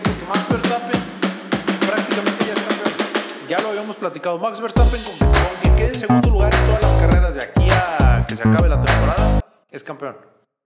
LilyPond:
<<
  \new Staff \with { instrumentName = "Analog synth bass" } { \clef bass \time 4/4 \key a \mixolydian \tempo 4 = 102 r1 | r1 | b,,16 r8 cis,8 r16 b,,8 b,16 b,16 r16 b,,16 b,,8 a,,8~ | a,,16 r8 a,,8 r16 b,,8 a,16 a,16 r16 b,,16 a,,8 gis,,8 | }
  \new DrumStaff \with { instrumentName = "Drums" } \drummode { \time 4/4 <hh bd sn>8 <hh sn>16 bd16 <hh sn>8 <hh bd sn>8 <hh sn>8 <hh bd sn>16 sn16 <hh sn>16 sn16 <hh sn>16 sn16 | <hh bd sn>16 sn16 <hh sn>16 <bd sn>16 <hh sn>16 sn16 hh8 <bd sn>4 r4 | <cymc hh bd>8 hh16 bd16 <hc hh>8 <hh bd>8 hh8 <hh bd>8 <hc hh>8 hho8 | <hh bd>8 hh16 bd16 <hc hh>8 <hh bd>8 hh8 <hh bd>8 <hc hh>8 hho8 | }
>>